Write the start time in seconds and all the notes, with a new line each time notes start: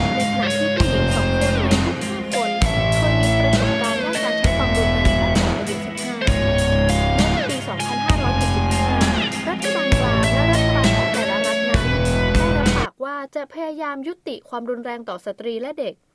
Already playing: G#2 C#3 G#3 F4 F5
0.17 G#2 C#3 G#3 F4, closed hi-hat
0.43 C5
0.47 C#3 G#3 F4 C#5, closed hi-hat
0.77 F1 F2 C3 F3 G#3 C5, kick, closed hi-hat
0.81 C4 F4
1.08 F3 G#3 C4 F4, closed hi-hat
1.39 F3 G#3 C4 F4, closed hi-hat
1.69 F3 G#3 C4 F4, snare, closed hi-hat
1.99 F3 G#3 C4 F4, closed hi-hat
2.30 F3 G#3 C4 F4, closed hi-hat
2.34 F5
2.61 A1 A2 E3 A3 C#4 E4 A4, kick, closed hi-hat
2.66 E5
2.90 A3 C#4 E4 A4, closed hi-hat
3.21 A3 C#4 E4 A4, closed hi-hat
3.51 A3 C#4 E4 A4, snare, closed hi-hat
3.56 C#5
3.82 A3 C#4 E4 A4, closed hi-hat
4.03 B4
4.13 A3 C#4 E4 A4 D#5, closed hi-hat
4.43 E1 E2 B2 E3 G#3 B3 E4, kick, closed hi-hat
4.47 E5
4.74 E3 G#3 B3 E4, closed hi-hat
5.04 E3 G#3 B3 E4, kick, closed hi-hat
5.34 E3 G#3 B3 E4, snare, closed hi-hat
5.65 E3 G#3 B3 E4, closed hi-hat
5.95 E3 G#3 B3 E4, closed hi-hat
6.22 C#2 C5
6.27 C#1 G#2 C#3 G#3 F4 C#5, kick, closed hi-hat
6.55 C#3 G#3 F4, closed hi-hat
6.85 G#2 C#3 G#3 F4, closed hi-hat
6.90 F5
7.16 C#3 G#3 F4, snare, closed hi-hat
7.47 G#2 C#3 G#3 F4, closed hi-hat
7.77 C#3 G#3 F4 G#5, closed hi-hat
8.08 F1 F2 C3 F3 G#3 C4 F4 G#5, kick, closed hi-hat
8.38 F3 G#3 C4 F4, closed hi-hat
8.68 F3 G#3 C4 F4, closed hi-hat
8.99 F3 G#3 C4 F4, snare, closed hi-hat
9.30 F3 G#3 C4 F4, closed hi-hat
9.60 F3 G#3 C4 F4, closed hi-hat
9.65 C#5
9.90 A1 A2 E3 A3 C#4 E4 A4, kick, closed hi-hat
10.21 A3 C#4 E4 A4 E5, closed hi-hat
10.51 A3 C#4 E4 A4 D#5, closed hi-hat
10.82 A3 C#4 E4 A4 E5, snare, closed hi-hat
11.11 A3 C#4 E4 A4 C#5, closed hi-hat
11.42 A3 C#4 E4 A4, closed hi-hat
11.72 E1 E2 B2 E3 G#3 B3 E4 B4, kick, closed hi-hat
12.02 E3 G#3 B3 E4, closed hi-hat
12.33 E3 G#3 B3 E4, kick, closed hi-hat
12.64 E3 G#3 B3 E4, snare, closed hi-hat